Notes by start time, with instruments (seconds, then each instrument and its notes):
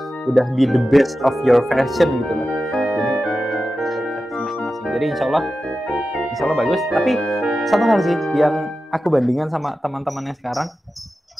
Already playing: bassoon D#3, french horn D#4, clarinet G4, flute D#6
0.12 oboe A#5
0.40 oboe G#5
0.66 bassoon D#2, french horn D#4, clarinet C5, oboe G5
0.92 french horn D#4, clarinet A#4, oboe G5
1.19 bassoon D#2, french horn C4, clarinet G#4, oboe F5, flute G#5
1.46 french horn C4, oboe F5
1.71 bassoon D2, french horn A#3, clarinet G4, oboe F5, flute A#5
1.96 french horn A#3, clarinet F4, oboe F5
2.22 bassoon D#2, clarinet D#4, french horn D#4, oboe G5, flute G5
2.47 french horn D#4, clarinet A#4, oboe G5
2.73 bassoon G#2, french horn C4, clarinet D#5, oboe G#5, flute G#5
2.98 french horn C4, clarinet D5, oboe G#5
3.24 bassoon A2, french horn D#4, clarinet C5, oboe F#5, flute F#5
3.51 french horn D#4, flute F5, oboe F#5
3.77 bassoon A#2, french horn D#4, clarinet A#4, oboe G5, flute G5
4.04 french horn D#4, oboe G5
4.30 bassoon A#2, french horn D4, oboe F5, flute D6
4.58 french horn D4, oboe F5, flute A#5
4.84 bassoon D#2, french horn D#4, clarinet D#5, oboe G5
5.11 bassoon D#2, french horn D#4, clarinet D5, oboe G5
5.37 bassoon C2, french horn D#4, clarinet C5, oboe G#5, flute G#5
5.62 bassoon C2, french horn D#4, clarinet D#5, oboe G#5
5.87 bassoon D2, french horn F4, clarinet G5, oboe A#5, flute A#5
6.13 bassoon D2, french horn F4, clarinet F5, oboe A#5
6.39 bassoon D#2, french horn G4, clarinet D#5, oboe A#5, flute C6
6.65 bassoon D#2, french horn G4, oboe A#5, flute A#5
6.91 bassoon G#2, french horn F4, clarinet D5, flute G#5, oboe G#5
7.17 french horn D#4, clarinet C5
7.42 bassoon A#2, french horn D4, clarinet A#4, flute G5, oboe G#5
7.69 flute F5
7.95 bassoon D#3, french horn D#4, clarinet G4, oboe G5, flute G5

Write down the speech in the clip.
Udah be the best of your version gitu lah. Jadi udah terbaik versi masing-masing. Jadi insya Allah insya Allah bagus. Tapi satu hal sih yang aku bandingkan sama teman-teman yang sekarang